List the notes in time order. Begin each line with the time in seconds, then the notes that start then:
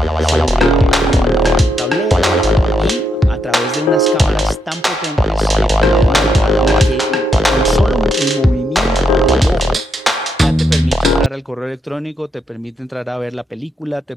Already playing: D#2
0.29 closed hi-hat
0.48 D#1, closed hi-hat
0.61 C#4 F4 G#4 A#4, cross-stick
0.81 kick
0.94 D#1, clap, closed hi-hat
1.13 D#1, kick, closed hi-hat
1.26 D#4 F4 G#4 C5
1.45 cross-stick, closed hi-hat
1.59 kick, closed hi-hat
1.78 closed hi-hat
1.92 cross-stick
2.11 F2, kick, closed hi-hat
2.24 D#4 F4 G#4 C5, clap, closed hi-hat
2.43 G#1, closed hi-hat
2.57 kick
2.89 closed hi-hat
3.22 kick
3.54 clap, closed hi-hat
3.74 closed hi-hat
3.87 D#4 F4 G#4 C5
4.06 closed hi-hat
4.20 G#1, kick, closed hi-hat
4.39 closed hi-hat
4.72 closed hi-hat
4.85 clap, closed hi-hat
5.04 closed hi-hat
5.18 G#1, kick
5.50 closed hi-hat
5.69 G#1, closed hi-hat
5.83 D#4 F4 A#4 C5, cross-stick
6.02 kick
6.16 G#1, clap, closed hi-hat
6.35 G#1, kick, closed hi-hat
6.49 D#4 G4 G#4 C5
6.67 cross-stick, closed hi-hat
6.70 cross-stick
6.76 cross-stick
6.81 kick, cross-stick, closed hi-hat
6.87 cross-stick
6.92 cross-stick
7.00 clap, closed hi-hat
7.13 cross-stick
7.33 G#1, kick, closed hi-hat
7.46 D#4 G4 G#4 C5, clap, closed hi-hat
7.65 D#1, closed hi-hat
7.79 kick
8.11 closed hi-hat
8.14 closed hi-hat
8.17 closed hi-hat
8.21 closed hi-hat
8.27 closed hi-hat
8.31 closed hi-hat
8.44 kick
8.77 F1, clap, closed hi-hat
8.96 closed hi-hat
9.09 D#4 G4 G#4 C5
9.28 C2, closed hi-hat
9.42 D#1, kick, closed hi-hat, tambourine
9.61 closed hi-hat, tambourine
9.74 tambourine
9.94 closed hi-hat, tambourine
10.07 clap, closed hi-hat, tambourine
10.26 closed hi-hat, tambourine
10.39 D#2, kick, tambourine
10.59 tambourine
10.72 closed hi-hat, tambourine
10.91 D#1, closed hi-hat, tambourine
11.01 tambourine
11.05 C#4 F4 G#4 A#4, cross-stick, tambourine